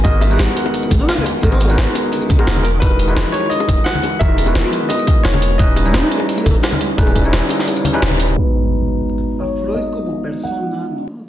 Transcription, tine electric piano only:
\new Staff \with { instrumentName = "Tine electric piano" } { \time 4/4 \key gis \minor \tempo 4 = 173 <gis b dis' fis' ais'>8. <gis b dis' fis' b'>2.~ <gis b dis' fis' b'>16 | <gis b dis' fis' ais'>8. <gis b dis' fis' b'>2 <gis b dis' fis' ais'>8. r8 | <gis dis' e' fis' ais'>8. <gis dis' e' fis' b'>2.~ <gis dis' e' fis' b'>16 | <gis dis' e' fis' ais'>8. <gis b e' fis' b'>2.~ <gis b e' fis' b'>16 |
<g cis' dis' e' b'>8. <g cis' dis' e' cis''>2.~ <g cis' dis' e' cis''>16 | <g cis' dis' e' b'>8. <g cis' dis' e' cis''>2 <g cis' dis' e' b'>4~ <g cis' dis' e' b'>16 | <gis b dis' fis'>1~ | <gis b dis' fis'>1 | }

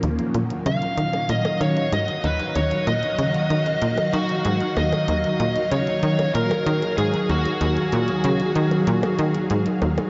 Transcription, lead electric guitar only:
\new Staff \with { instrumentName = "Lead electric guitar" } { \time 4/4 \key ees \minor \tempo 4 = 95 r4 f''4 ees''8 des''8 ees''8 ces''8 | des''8 ees''2 ges'4 ees''8~ | ees''4 des''4 bes'4 aes'8 ges'8~ | ges'2. r4 | }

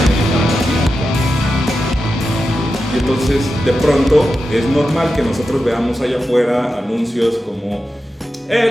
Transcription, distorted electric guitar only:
\new Staff \with { instrumentName = "Distorted electric guitar" } { \time 4/4 \key e \minor \tempo 4 = 112 <e g b e'>8 <g b e'>8 <e g b e'>8 <c e g c' e'>8 <e g c' e'>8 <g c' e'>8 <c e g c' e'>8 <a, e a c' e'>8 | <a, e a c' e'>8 <a c' e'>8 <e a c' e'>8 <a, e a c' e'>8 <e g b e'>8 <g b e'>8 <e g b e'>8 <g b e'>8 | <e g b e'>8 <g b e'>8 <e g b e'>8 <c e g c' e'>8 <e g c' e'>8 <g c' e'>8 <c e g c' e'>8 <a, e a c' e'>8 | <a, e a c' e'>8 <a c' e'>8 <e a c' e'>8 <a, e a c' e'>8 <e g b e'>8 <g b e'>8 <e g b e'>8 <g b e'>8 | }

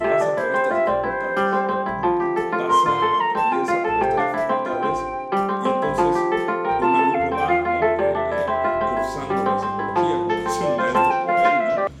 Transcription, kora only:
\new Staff \with { instrumentName = "Kora" } { \time 12/8 \key f \major \tempo 4. = 121 << { a'8 d'8 e'4 f'4 e'4. c'4 e'8~ | e'8 g'8 a'4 bes'4 a'4. f'4 a'8~ | a'8 d'8 e'4 f'4. r4 c'4 e'8~ | e'8 g'8 a'4 bes'4 a'4. f'4 a'8~ |
a'8 d'8 e'4 f'4 e'4. c'4 e'8~ | e'8 r8 a'4. f'8 f'4 f'8 c''4 g'8 | } \\ { c4 r8 c'4 c'4 r8 g4 c'4 | f4 r8 f'4 f'4 r8 c'4 f'4 | c4 r8 c'4 c'4 r8 g4 c'4 | f4 r8 f'4 f'4 r8 c'4 f'4 |
c4 r8 c'4 c'4 r8 g4 c'4 | f4 r8 c'4 r8 c'4 r8 f'4 r8 | } >> }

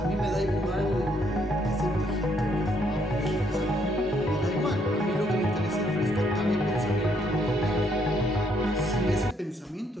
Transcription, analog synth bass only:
\new Staff \with { instrumentName = "Analog synth bass" } { \clef bass \time 4/4 \key gis \minor \tempo 4 = 103 dis16 b,16 dis16 gis,16 gis16 dis16 b,16 dis16 gis,16 gis16 dis16 b,16 dis16 gis,16 gis16 dis16 | b,16 dis16 gis,16 gis16 dis16 b,16 dis16 gis,16 gis16 dis16 fis16 b16 cis16 gis,16 gis,16 dis16 | gis,16 gis,16 gis16 dis16 b,16 gis,16 gis,16 gis16 dis16 b,16 gis,16 gis,16 gis16 dis16 b,16 gis,16 | gis,16 gis16 dis16 b,16 gis,16 gis,16 gis16 dis16 b,16 gis,16 gis,16 gis16 dis16 b,16 gis,16 gis,16 | }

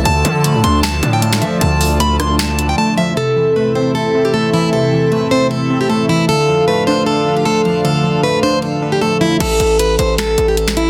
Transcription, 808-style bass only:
\new Staff \with { instrumentName = "808-style bass" } { \clef bass \time 4/4 \key d \dorian \tempo 4 = 154 d,8 d8. a,16 d,4 a,4 f8 | d,2. r4 | r1 | r1 |
r1 | r1 | a,,8 a,,4 a,,4 a,,4. | }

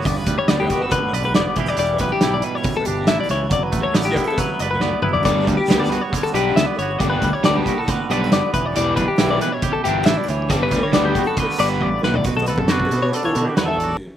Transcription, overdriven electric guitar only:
\new Staff \with { instrumentName = "Overdriven electric guitar" } { \time 4/4 \key g \lydian \tempo 4 = 138 r1 | r1 | r1 | <g b d' g'>8 r8 <g b d' g'>8 r4 <g b d' g'>8 r4 |
<g b d' g'>8 r8 <g b d' g'>8 r4 <g b d' g'>8 r4 | <e b e' g'>8 r8 <e b e' g'>8 r4 <e b e' g'>8 r4 | <g b d' g'>8 r8 <g b d' g'>8 r4 <g b d' g'>8 r4 | r1 | }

